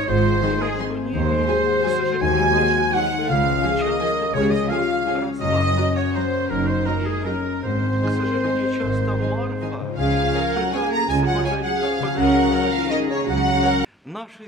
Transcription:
Already playing: G#3 D#4 G#4 C5 D#5
0.06 G#1 G#2 F4 C5
0.25 G#3
0.42 D#3 D#4 G#4 C5 C6
0.60 G#4 D#5
0.79 D#3 C4 G#4 C6
0.97 C5
1.12 D#2 D#3 D#4 C5
1.30 G#3
1.48 F#3 G#4 C5 G#5
1.66 F#5
1.84 F#3 F#4 G#4 G#5
2.03 C5
2.21 D#2 D#3 G#5
2.39 G#3
2.57 F#3 G#4 C5 G#5
2.76 F#5
2.93 F#3 D#4 G#4 F#5 G#5
3.12 C5
3.28 C#2 C#3 F4 F5
3.46 G#3
3.63 F3 G#4 C#5 G#5
3.81 D#5 F5
3.99 F3 G#4 A#4 G#5
4.17 C#5
4.33 C#2 C#3 G#4 C#5
4.50 G#3 D#5
4.69 F3 F4 G#4 C#5 F5 G#5
4.87 F5
5.06 F3 C#4 G#4 G#5
5.23 C#5
5.40 F#1 F#2 D#5
5.58 A#3
5.76 F#3 F#4 C#5 A#5
5.96 C#5 F#5
6.14 F#3 F#4 A#4 C5 A#5
6.33 C#5
6.49 F#1 F#2 D#4 A#4
6.67 A#3 C5
6.86 F#3 D#4 A#4 D#5 A#5
7.05 G#4 A#4
7.24 F#3 C#4 D#4 A#4 D#5 A#5
7.45 D#4
7.63 G#1 G#2 C4 C5
7.83 G#3
8.02 D#3 D#4 G#4 D#5 G#5
8.23 G#4 A#4
8.43 D#3 D#4 C5 D#5 G#5
8.63 D#4
8.82 G#1 G#2 A#4
9.01 G#3
9.21 D#3 D#4 G#4 D#5 G#5
9.41 G#4
9.61 D#3 D#4 D#5 G#5
9.80 C#3 D#4 C5
9.84 G#3
9.89 F4
9.94 C#2 C#4 C#5
9.98 C#3 F3 G#4 F5 G#5
10.34 G#4 A#4 C#5
10.53 F#3 F#5
10.72 G#3 C#4 G#4 C#5 G#5
10.91 A#3 A#5
11.08 C#2 C#3 G#3 C#4 F4 G#5
11.26 F#3 F#5
11.45 G#3 C#4 G#4 C#5 G#5
11.63 F#3 F#5
11.82 F3 C#4 G#4 C#5 F5 G#5
11.99 C#3
12.04 A#3
12.08 C#4
12.13 C#5 F#5
12.17 C#2 C#3 F#3 C#4 A#4 F#5 A#5
12.53 A#4 C#5
12.71 F3 F5
12.90 D#3 G#4 A#4 C#5 D#5
13.10 C#3 C#5
13.28 C#2 C#3 F#3 C#4 F#4 F#5 A#5
13.64 A#4 C#5

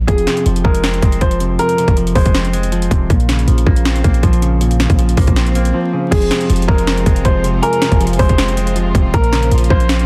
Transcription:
0.07 F1 F2 G#4, kick, closed hi-hat
0.18 closed hi-hat
0.27 C3, snare, closed hi-hat
0.37 closed hi-hat
0.46 F1 F3, closed hi-hat
0.56 closed hi-hat
0.64 F1 G#3 A#4, kick
0.74 closed hi-hat
0.84 C4, snare, closed hi-hat
0.94 closed hi-hat
1.02 F1 G#3, kick, closed hi-hat
1.12 closed hi-hat
1.21 F1 F3 C5, kick, closed hi-hat
1.31 closed hi-hat
1.40 C3, closed hi-hat
1.59 F2 A#4, closed hi-hat
1.69 closed hi-hat
1.78 C3, closed hi-hat
1.88 F1, kick, closed hi-hat
1.97 F3, closed hi-hat
2.07 closed hi-hat
2.15 F1 G#3 C5, kick, open hi-hat
2.25 F1, kick, closed hi-hat
2.35 C4, snare, closed hi-hat
2.45 closed hi-hat
2.53 G#3, closed hi-hat
2.63 closed hi-hat
2.72 F3, closed hi-hat
2.82 closed hi-hat
2.91 D#1 C3, kick, closed hi-hat
3.10 A#1 A#2, kick, closed hi-hat, swell
3.20 closed hi-hat
3.29 C#3, snare, closed hi-hat
3.39 closed hi-hat
3.48 A#1 F3, closed hi-hat
3.58 closed hi-hat
3.66 A#1 A#3, kick
3.76 closed hi-hat
3.85 C4, snare, closed hi-hat
3.96 closed hi-hat
4.04 A#1 A#3, kick, closed hi-hat
4.14 closed hi-hat
4.23 A#1 F3, kick, closed hi-hat
4.33 closed hi-hat
4.42 C#3, closed hi-hat
4.61 A#2, closed hi-hat
4.71 closed hi-hat
4.80 C#3, snare, closed hi-hat
4.90 A#1, kick, closed hi-hat
4.99 F3, closed hi-hat
5.09 closed hi-hat
5.17 A#1 A#3, kick, open hi-hat
5.27 A#1, kick, closed hi-hat
5.36 C4, snare, closed hi-hat
5.47 closed hi-hat
5.55 A#3, closed hi-hat
5.65 closed hi-hat
5.74 F3
5.93 C#3
6.11 F1 F2 C3 G#3 F4 G#4 C5, kick, closed hi-hat, crash
6.22 closed hi-hat
6.31 C3, snare, closed hi-hat
6.41 closed hi-hat
6.50 F1 F3, closed hi-hat
6.56 closed hi-hat
6.62 closed hi-hat
6.68 F1 G#3 A#4, kick
6.78 closed hi-hat
6.87 C4, snare, closed hi-hat
6.97 closed hi-hat
7.06 F1 G#3, kick, closed hi-hat
7.16 closed hi-hat
7.25 F1 F3 C5, kick, closed hi-hat
7.44 C3, closed hi-hat
7.62 F2 A#4 G#5, closed hi-hat
7.73 closed hi-hat
7.82 C3, snare, closed hi-hat
7.92 F1, kick, closed hi-hat
8.01 F3, closed hi-hat
8.07 closed hi-hat
8.13 closed hi-hat
8.19 F1 G#3 C5, kick, open hi-hat
8.29 F1, kick, closed hi-hat
8.38 C4, snare, closed hi-hat
8.48 closed hi-hat
8.57 G#3, closed hi-hat
8.67 closed hi-hat
8.76 F3, closed hi-hat
8.95 D#1 C3, kick, closed hi-hat
9.14 A#1 A#2 C#3 A#3 A#4, kick, closed hi-hat
9.24 closed hi-hat
9.33 C#3, snare, closed hi-hat
9.43 closed hi-hat
9.51 A#1 F3, closed hi-hat
9.58 closed hi-hat
9.64 closed hi-hat
9.70 A#1 A#3 C5, kick
9.80 closed hi-hat
9.89 C4, snare, closed hi-hat
9.99 closed hi-hat

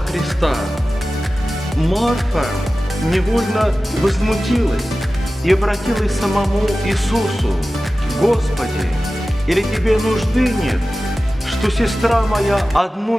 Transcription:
Already playing: D2 D3 D4 F#4 A4
0.07 open hi-hat, tambourine
0.18 D2 F#3 A3 D4 A4 D5, closed hi-hat, tambourine
0.30 kick, clap, closed hi-hat, tambourine
0.42 D2 F#3 A3 D4 A4 D5, closed hi-hat, tambourine
0.54 open hi-hat, tambourine
0.66 closed hi-hat, tambourine
0.77 D2 F#3 A3 D4 A4 D5, kick, closed hi-hat, tambourine
0.89 closed hi-hat, tambourine
1.01 D2 F#3 A3 D4 A4 F#5, finger snap, open hi-hat, tambourine
1.13 closed hi-hat, tambourine
1.25 kick, clap, closed hi-hat, tambourine
1.36 D2 F#3 A3 D4 A4 F#5, closed hi-hat, tambourine
1.48 open hi-hat, tambourine
1.60 closed hi-hat, tambourine
1.72 G1 G3 B3 D4 A4 B4 D5, kick, closed hi-hat, tambourine
1.84 closed hi-hat, tambourine
1.95 open hi-hat, tambourine
2.07 G1 G3 B3 D4 A4 D5, closed hi-hat, tambourine
2.19 kick, clap, closed hi-hat, tambourine
2.31 G1 G3 B3 D4 A4 D5, closed hi-hat, tambourine
2.43 open hi-hat, tambourine
2.55 closed hi-hat, tambourine
2.66 G3 B3 D4 A4 D5, kick, closed hi-hat, tambourine
2.78 closed hi-hat, tambourine
2.90 G1 G3 B3 D4 A4 G5, finger snap, open hi-hat, tambourine
3.02 closed hi-hat, tambourine
3.14 kick, clap, closed hi-hat, tambourine
3.25 G2 G3 B3 D4 A4 G5, closed hi-hat, tambourine
3.37 open hi-hat, tambourine
3.49 closed hi-hat, tambourine
3.61 C2 C3 G3 C4 E4 G4 C5 E5, kick, closed hi-hat, tambourine
3.73 closed hi-hat, tambourine
3.85 open hi-hat, tambourine
3.96 C2 G3 C4 E4 C5 E5, closed hi-hat, tambourine
4.08 kick, clap, closed hi-hat, tambourine
4.20 C2 G3 C4 E4 C5 E5, closed hi-hat, tambourine
4.32 open hi-hat, tambourine
4.44 closed hi-hat, tambourine
4.55 G3 C4 E4 C5 E5, kick, closed hi-hat, tambourine
4.67 closed hi-hat, tambourine
4.79 finger snap, open hi-hat, tambourine
4.91 C2 G3 C4 E4 C5 D5, closed hi-hat, tambourine
5.02 kick, clap, closed hi-hat, tambourine
5.14 C2 G3 C4 E4 C5 G5, finger snap, closed hi-hat, tambourine
5.26 open hi-hat, tambourine
5.38 closed hi-hat, tambourine
5.50 G1 G3 B3 D4 A4 B4 D5, kick, closed hi-hat, tambourine
5.62 closed hi-hat, tambourine
5.73 open hi-hat, tambourine
5.85 G1 G3 B3 D4 A4 D5, closed hi-hat, tambourine
5.97 kick, clap, closed hi-hat, tambourine
6.09 G1 G3 B3 D4 A4 D5, closed hi-hat, tambourine
6.21 open hi-hat, tambourine
6.33 closed hi-hat, tambourine
6.44 G3 B3 D4 A4 D5, kick, closed hi-hat, tambourine
6.56 closed hi-hat, tambourine
6.68 G1 G3 B3 D4 A4 G5, finger snap, open hi-hat, tambourine
6.80 closed hi-hat, tambourine
6.92 kick, clap, closed hi-hat, tambourine
7.03 G2 G3 B3 D4 A4 G5, closed hi-hat, tambourine
7.15 open hi-hat, tambourine
7.27 closed hi-hat, tambourine
7.39 D2 D3 F#3 A3 D4 F#4 A4 D5, kick, closed hi-hat, tambourine
7.51 closed hi-hat, tambourine
7.62 open hi-hat, tambourine
7.74 D2 F#3 A3 D4 A4 D5, closed hi-hat, tambourine
7.86 kick, clap, closed hi-hat, tambourine
7.98 D2 F#3 A3 D4 A4 D5, closed hi-hat, tambourine
8.10 open hi-hat, tambourine
8.22 closed hi-hat, tambourine
8.33 D2 F#3 A3 D4 A4 D5, kick, closed hi-hat, tambourine
8.45 closed hi-hat, tambourine
8.57 D2 F#3 A3 D4 A4 F#5, finger snap, open hi-hat, tambourine
8.69 closed hi-hat, tambourine
8.80 kick, clap, closed hi-hat, tambourine
8.92 D2 F#3 A3 D4 A4 F#5, closed hi-hat, tambourine
9.04 open hi-hat, tambourine
9.16 closed hi-hat, tambourine
9.28 G1 G3 B3 D4 A4 B4 D5, kick, closed hi-hat, tambourine
9.40 closed hi-hat, tambourine
9.51 open hi-hat, tambourine
9.63 G1 G3 B3 D4 A4 D5, closed hi-hat, tambourine
9.75 kick, clap, closed hi-hat, tambourine
9.87 G1 G3 B3 D4 A4 D5, closed hi-hat, tambourine
9.99 open hi-hat, tambourine
10.11 closed hi-hat, tambourine
10.22 G3 B3 D4 A4 D5, kick, closed hi-hat, tambourine
10.34 closed hi-hat, tambourine
10.46 G1 G3 B3 D4 A4 G5, finger snap, open hi-hat, tambourine
10.58 closed hi-hat, tambourine
10.70 kick, clap, closed hi-hat, tambourine
10.81 G1 G3 B3 D4 A4 G5, closed hi-hat, tambourine
10.93 open hi-hat, tambourine
11.05 closed hi-hat, tambourine
11.17 C2 C3 G3 C4 E4 G4 C5 E5, kick, closed hi-hat, tambourine
11.29 closed hi-hat, tambourine
11.40 open hi-hat, tambourine
11.52 C2 G3 C4 E4 C5 E5, closed hi-hat, tambourine
11.64 kick, clap, closed hi-hat, tambourine
11.76 C2 G3 C4 E4 C5 E5, closed hi-hat, tambourine
11.88 open hi-hat, tambourine
12.00 closed hi-hat, tambourine
12.11 G3 C4 E4 C5 E5, kick, closed hi-hat, tambourine
12.23 closed hi-hat, tambourine
12.35 C2 G3 C4 E4 C5 A5, finger snap, open hi-hat, tambourine
12.47 clap, closed hi-hat, tambourine
12.58 kick, clap, closed hi-hat, tambourine
12.70 C2 G3 C4 E4 C5 A5, finger snap, closed hi-hat, tambourine

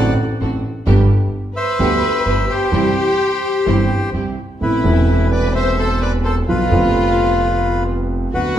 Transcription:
Already playing: A1 A2 D3 A3 C4 D4 F#4 D5 F#5
0.40 A1 A2 C4 D4 F#4
0.86 G1 G2 D3 G3 B3 D4 G4
1.56 B4 C5 E5
1.79 D2 D3 G3 B3 D4 G4
2.26 G1 G2 B3 D4 G4
2.49 G4 C5
2.72 C2 C3 E3 G3 C4 E4 G4
3.66 G1 G2 E3 G3 C4 E4 G4
4.13 C2 C3 C4 E4 G4
4.61 A1 A2 C3 A3 B3 E4 B4
4.82 E1 E2 C3 A3 B3
4.86 E4
5.32 B4 D5
5.54 C5 E5
5.78 A4 C5
6.01 B4 D5
6.24 A4 C5
6.47 B1 B2 D3 F3 B3 F4 B4
6.69 F1 F2 D3 F3 B3
6.74 F4
8.33 D2 D3 A3 B3 F#4 B4
8.54 D3

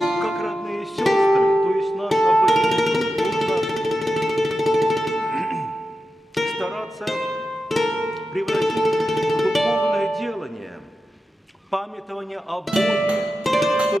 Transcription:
Already playing: D4
0.00 F4
0.98 A4
1.06 G4
2.11 A4
2.48 A#4
2.56 A#4
2.64 A#4
2.71 A#4
2.78 A#4
2.86 A#4
2.95 A#4
3.01 A#4
3.18 A4
3.25 A4
3.32 A4
3.41 A4
3.48 A4
3.57 A4
3.63 A4
3.69 A4
3.76 A4
3.85 A4
3.91 A4
4.01 A4
4.07 A4
4.16 A4
4.22 A4
4.29 A4
4.38 A4
4.45 A4
4.51 A4
4.59 A4
4.66 A4
4.74 A4
4.82 A4
4.90 A4
4.97 A4
5.07 A4
6.37 A#4
7.07 C5
7.71 A4
7.76 A#4
8.48 A4
8.55 A4
8.62 A4
8.70 A4
8.77 A4
8.85 A4
8.93 A4
9.00 A4
9.09 A4
9.17 A4
9.23 A4
9.30 A4
9.39 A4
9.55 D5
12.67 E5
12.73 D5, riq
13.09 riq
13.44 C5, riq
13.53 D5
13.62 C5
13.79 riq

